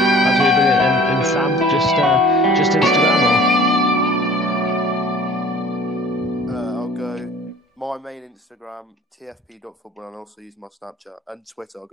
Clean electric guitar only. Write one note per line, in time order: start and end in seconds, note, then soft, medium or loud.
0.00 1.62 B2 medium
0.00 2.03 G3 medium
0.00 0.39 E4 medium
0.00 0.39 F#4 medium
0.40 2.02 F#4 medium
0.80 1.60 E4 medium
1.21 2.84 E3 medium
1.61 2.83 E4 medium
2.03 2.84 F#4 medium
2.44 2.84 G3 medium
2.83 7.46 B2 medium
2.83 7.47 F#3 medium
2.83 7.48 A3 medium
2.83 7.49 D4 medium
2.83 7.50 F#4 medium